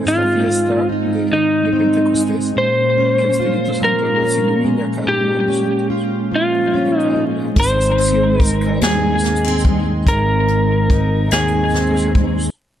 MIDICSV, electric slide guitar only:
0, 0, Header, 1, 2, 480
1, 0, Start_track
1, 0, Key_signature, -4, "major"
1, 0, Tempo, 834492
1, 31, Time_signature, 6, 3, 24, 8
1, 7192, End_track
2, 0, Start_track
2, 0, Title_t, "Electric slide guitar"
2, 0, Program_c, 0, 29
2, 47, Note_on_c, 0, 65, 74
2, 497, Note_off_c, 0, 65, 0
2, 765, Note_on_c, 0, 63, 66
2, 1276, Note_off_c, 0, 63, 0
2, 1484, Note_on_c, 0, 72, 81
2, 2176, Note_off_c, 0, 72, 0
2, 2211, Note_on_c, 0, 70, 75
2, 2659, Note_off_c, 0, 70, 0
2, 2924, Note_on_c, 0, 67, 89
2, 3376, Note_off_c, 0, 67, 0
2, 3656, Note_on_c, 0, 65, 67
2, 4013, Note_off_c, 0, 65, 0
2, 4013, Note_on_c, 0, 63, 67
2, 4162, Note_off_c, 0, 63, 0
2, 4369, Note_on_c, 0, 72, 82
2, 4841, Note_off_c, 0, 72, 0
2, 4841, Note_on_c, 0, 70, 82
2, 5058, Note_off_c, 0, 70, 0
2, 5082, Note_on_c, 0, 68, 64
2, 5535, Note_off_c, 0, 68, 0
2, 5800, Note_on_c, 0, 70, 83
2, 6493, Note_off_c, 0, 70, 0
2, 6519, Note_on_c, 0, 68, 69
2, 6972, Note_off_c, 0, 68, 0
2, 7192, End_track
0, 0, End_of_file